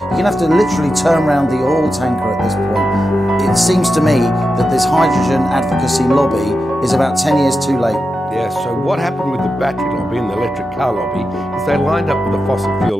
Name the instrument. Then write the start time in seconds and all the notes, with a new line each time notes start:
grand piano
Already playing: C#3 C#4 C#5 F#5 A#5 B5
0.11 B1 F#5
0.31 F#4
0.50 D4 D5 B5
0.72 F#2
0.91 F#4
1.10 D5 B5
1.30 F#5
1.48 F#4
1.66 D5 B5
1.85 F#2
2.03 F#4
2.21 D5 B5
2.39 G1 G5
2.57 G4
2.75 E5 B5
2.93 G2
3.11 G4
3.28 E5 B5
3.47 A#1 F#5
3.66 F#4
3.84 E5 C#6
4.04 A#2
4.22 F#4
4.41 E5 C#6
4.60 B1 F#5
4.78 F#4
4.97 D4 D5 B5
5.15 F#2
5.34 F#4
5.51 D5 B5
5.71 E2 G5
5.91 G4
6.10 C#4 C#5 C#6
6.30 E3
6.49 G4
6.69 C#5 C#6
6.90 F#2 F#5
7.10 F#4
7.30 C#4 C#5 A#5
7.52 C#3
7.72 F#4
7.94 C#5 A#5
8.14 F#5
8.35 F#4
8.55 C#5 A#5
8.76 C#3
8.97 F#4
9.19 C#5 A#5
9.39 B1 F#5
9.58 F#4
9.78 D4 D5 B5
9.98 F#2
10.16 F#4
10.36 D5 B5
10.57 F#5
10.77 F#4
10.96 D5 B5
11.15 F#2
11.34 F#4
11.52 D5 B5
11.70 G1 G5
11.90 G4
12.09 E5 B5
12.26 G2
12.46 G4
12.63 E5 B5
12.81 A#1 F#5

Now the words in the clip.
You're to have to literally turn around the oil tanker at this point. It seems to me that this hydrogen advocacy lobby is about 10 years too late. Yeah, so what happened with the battery lobby and the electric car lobby is they lined up with the fossil fuel